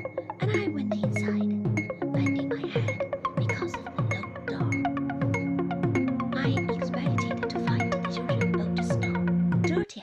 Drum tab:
CL |----x----x----x-|--x----x----x---|-x----x----x----|x----x----x----x|
T2 |---o----o----o--|-o----o----o----|o----o----o----o|----o----o----o-|

CL |----x----x----x-|
T2 |---o----o----o--|